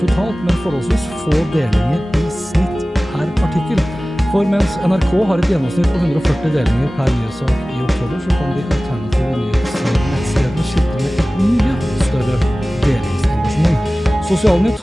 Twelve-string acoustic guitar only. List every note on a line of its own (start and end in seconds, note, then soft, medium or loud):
0.07 0.28 D#3 medium
0.07 0.29 G3 medium
0.07 0.29 A#3 medium
0.07 0.28 D#4 medium
0.07 0.26 F4 medium
0.27 0.49 A#3 soft
0.27 0.50 D#4 soft
0.27 0.49 F4 soft
0.49 0.70 G3 soft
0.49 0.70 A#3 medium
0.49 0.70 D#4 medium
0.49 0.68 F4 medium
0.69 0.90 A#3 soft
0.69 0.91 D#4 soft
0.69 0.90 F4 soft
0.90 1.11 D#3 medium
0.90 1.11 G3 medium
0.90 1.11 A#3 medium
0.90 1.11 D#4 medium
0.90 1.09 F4 medium
1.10 1.31 A#3 soft
1.10 1.32 D#4 soft
1.10 1.31 F4 medium
1.31 1.52 G3 medium
1.31 1.52 A#3 medium
1.31 1.53 D#4 medium
1.31 1.52 F4 medium
1.52 1.73 F3 soft
1.52 1.73 G#3 soft
1.52 1.73 F4 soft
1.52 1.73 G#4 soft
1.73 1.93 F2 medium
1.73 1.93 C3 medium
1.73 1.94 F3 medium
1.73 1.94 G#3 medium
1.73 1.93 F4 medium
1.73 1.92 G#4 medium
1.93 2.12 F3 soft
1.93 2.13 G#3 soft
1.93 2.14 F4 soft
1.93 2.13 G#4 soft
2.13 2.34 F3 medium
2.13 2.34 G#3 soft
2.13 2.33 F4 medium
2.13 2.32 G#4 medium
2.33 2.53 F3 soft
2.33 2.54 G#3 soft
2.33 2.54 F4 soft
2.33 2.54 G#4 medium
2.54 2.75 F2 medium
2.54 2.75 C3 medium
2.54 2.75 F3 medium
2.54 2.75 G#3 medium
2.54 2.75 F4 medium
2.54 2.73 G#4 medium
2.74 2.94 F3 soft
2.74 2.95 G#3 soft
2.74 2.96 F4 soft
2.74 2.95 G#4 medium
2.95 3.16 F3 medium
2.95 3.17 G#3 medium
2.95 3.16 F4 medium
2.95 3.14 G#4 medium
3.15 3.36 F3 soft
3.15 3.35 G#3 soft
3.15 3.37 F4 medium
3.15 3.36 G#4 soft
3.36 3.57 G#3 medium
3.36 3.57 A#3 medium
3.36 3.58 D#4 medium
3.36 3.56 G#4 medium
3.57 3.77 A#3 soft
3.57 3.78 D#4 soft
3.57 3.78 G#4 medium
3.77 3.98 G#3 medium
3.77 3.99 A#3 medium
3.77 3.98 D#4 medium
3.77 3.97 G#4 medium
3.98 4.18 A#3 soft
3.98 4.19 D#4 soft
3.98 4.19 G#4 medium
4.18 4.39 G#3 medium
4.18 4.40 A#3 medium
4.18 4.39 D#4 medium
4.18 4.37 G#4 medium
4.38 4.59 A#3 soft
4.38 4.59 D#4 soft
4.38 4.59 G#4 soft
4.59 4.80 G#3 medium
4.59 4.81 A#3 medium
4.59 4.80 D#4 medium
4.59 4.78 G#4 medium
4.80 5.02 A#3 soft
4.80 5.02 D#4 soft
4.80 5.01 G#4 medium
5.01 5.22 A#2 medium
5.01 5.22 F3 medium
5.01 5.22 C#4 medium
5.01 5.22 F4 medium
5.01 5.20 A#4 medium
5.21 5.41 C#4 soft
5.21 5.43 F4 soft
5.21 5.42 A#4 soft
5.41 5.63 F3 soft
5.41 5.63 C#4 medium
5.41 5.63 F4 medium
5.41 5.61 A#4 medium
5.62 5.83 C#4 soft
5.62 5.84 F4 soft
5.62 5.83 A#4 soft
5.83 6.04 A#2 medium
5.83 6.04 F3 medium
5.83 6.05 C#4 medium
5.83 6.04 F4 medium
5.83 6.02 A#4 medium
6.03 6.24 C#4 soft
6.03 6.25 F4 soft
6.03 6.25 A#4 medium
6.24 6.45 F3 medium
6.24 6.46 C#4 medium
6.24 6.45 F4 medium
6.24 6.43 A#4 medium
6.44 6.66 C#4 soft
6.44 6.66 F4 medium
6.44 6.65 A#4 medium
6.66 6.87 D#3 medium
6.66 6.87 G3 medium
6.66 6.87 A#3 medium
6.66 6.86 D#4 medium
6.66 6.84 F4 medium
6.85 7.06 A#3 soft
6.85 7.07 D#4 soft
6.85 7.07 F4 medium
7.06 7.27 G3 medium
7.06 7.28 A#3 medium
7.06 7.27 D#4 medium
7.06 7.26 F4 medium
7.27 7.48 A#3 soft
7.27 7.48 D#4 soft
7.27 7.48 F4 soft
7.47 7.69 D#3 medium
7.47 7.69 G3 medium
7.47 7.69 A#3 medium
7.47 7.69 D#4 medium
7.47 7.67 F4 medium
7.68 7.88 A#3 soft
7.68 7.89 D#4 soft
7.68 7.89 F4 medium
7.88 8.10 G3 medium
7.88 8.10 A#3 medium
7.88 8.10 D#4 medium
7.88 8.08 F4 medium
8.09 8.29 F3 soft
8.09 8.29 G#3 soft
8.09 8.30 C4 soft
8.09 8.30 F4 medium
8.29 8.51 F2 medium
8.29 8.51 C3 medium
8.29 8.51 F3 medium
8.29 8.51 G#3 medium
8.29 8.50 C4 medium
8.29 8.49 F4 medium
8.50 8.69 F3 soft
8.50 8.71 G#3 soft
8.50 8.72 C4 soft
8.50 8.71 F4 soft
8.71 8.92 F3 medium
8.71 8.92 G#3 medium
8.71 8.91 C4 medium
8.71 8.90 F4 medium
8.91 9.12 F3 soft
8.91 9.13 G#3 soft
8.91 9.13 C4 soft
8.91 9.12 F4 soft
9.12 9.33 F2 medium
9.12 9.33 C3 medium
9.12 9.34 F3 medium
9.12 9.33 G#3 medium
9.12 9.32 C4 medium
9.12 9.31 F4 medium
9.32 9.51 F3 soft
9.32 9.53 G#3 soft
9.32 9.53 C4 soft
9.32 9.54 F4 medium
9.53 9.74 F3 medium
9.53 9.74 G#3 medium
9.53 9.73 C4 medium
9.53 9.72 F4 medium
9.73 9.94 F3 soft
9.73 9.94 G#3 soft
9.73 9.95 C4 soft
9.73 9.94 F4 medium
9.94 10.15 F2 medium
9.94 10.16 C3 medium
9.94 10.16 F3 medium
9.94 10.15 G#3 medium
9.94 10.14 C4 medium
9.94 10.13 G4 medium
10.14 10.33 F3 soft
10.14 10.35 G#3 soft
10.14 10.36 C4 medium
10.14 10.35 G4 medium
10.35 10.56 F3 medium
10.35 10.56 G#3 medium
10.35 10.55 C4 medium
10.35 10.54 G4 medium
10.55 10.76 F3 soft
10.55 10.76 G#3 soft
10.55 10.77 C4 soft
10.55 10.77 G4 soft
10.76 10.97 F2 medium
10.76 10.98 C3 medium
10.76 10.98 F3 medium
10.76 10.98 G#3 medium
10.76 10.97 C4 medium
10.76 10.96 G4 medium
10.97 11.16 F3 soft
10.97 11.17 G#3 medium
10.97 11.18 C4 medium
10.97 11.18 G4 medium
11.17 11.38 F3 medium
11.17 11.39 G#3 medium
11.17 11.38 C4 medium
11.17 11.36 G4 medium
11.37 11.58 F3 soft
11.37 11.59 G#3 medium
11.37 11.59 C4 soft
11.37 11.59 G4 medium
11.58 11.79 F2 medium
11.58 11.80 C3 medium
11.58 11.80 F3 medium
11.58 11.80 G#3 medium
11.58 11.79 C4 medium
11.58 11.78 G4 medium
11.79 11.98 F3 soft
11.79 11.99 G#3 soft
11.79 12.00 C4 medium
11.79 12.00 G4 medium
12.00 12.21 F3 medium
12.00 12.21 G#3 medium
12.00 12.20 C4 medium
12.00 12.19 G4 medium
12.20 12.40 F3 soft
12.20 12.41 G#3 soft
12.20 12.41 C4 soft
12.20 12.41 G4 medium
12.41 12.62 F2 medium
12.41 12.62 C3 medium
12.41 12.62 F3 medium
12.41 12.62 G#3 medium
12.41 12.61 C4 medium
12.41 12.60 G4 medium
12.61 12.81 F3 medium
12.61 12.82 G#3 medium
12.61 12.83 C4 medium
12.61 12.82 G4 medium
12.82 13.03 F3 medium
12.82 13.03 G#3 medium
12.82 13.02 C4 medium
12.82 13.01 G4 medium
13.02 13.23 F3 soft
13.02 13.23 G#3 medium
13.02 13.24 C4 medium
13.02 13.23 G4 medium
13.23 13.44 C#3 medium
13.23 13.44 E3 medium
13.23 13.45 G#3 medium
13.23 13.44 D#4 medium
13.23 13.42 G#4 medium
13.43 13.64 G#3 soft
13.43 13.65 D#4 soft
13.43 13.64 G#4 medium
13.64 13.85 E3 medium
13.64 13.86 G#3 medium
13.64 13.85 D#4 medium
13.64 13.83 G#4 medium
13.84 14.05 G#3 soft
13.84 14.06 D#4 medium
13.84 14.05 G#4 medium
14.05 14.26 C#3 medium
14.05 14.26 E3 medium
14.05 14.27 G#3 medium
14.05 14.26 D#4 medium
14.05 14.25 G#4 loud
14.26 14.46 G#3 soft
14.26 14.47 D#4 medium
14.26 14.47 G#4 medium
14.46 14.67 E3 medium
14.46 14.68 G#3 medium
14.46 14.67 D#4 medium
14.46 14.65 G#4 medium
14.67 14.77 G#3 soft
14.67 14.77 D#4 soft
14.67 14.77 G#4 medium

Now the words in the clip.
totalt, men forholdsvis få delinger i snitt per artikkel. For mens NRK har et gjennomsnitt på 140 delinger per nyhetssak i oktober, så kan de alternative nyhetsnettstedene skilte med et mye større delingsengasjement. Sosialnytt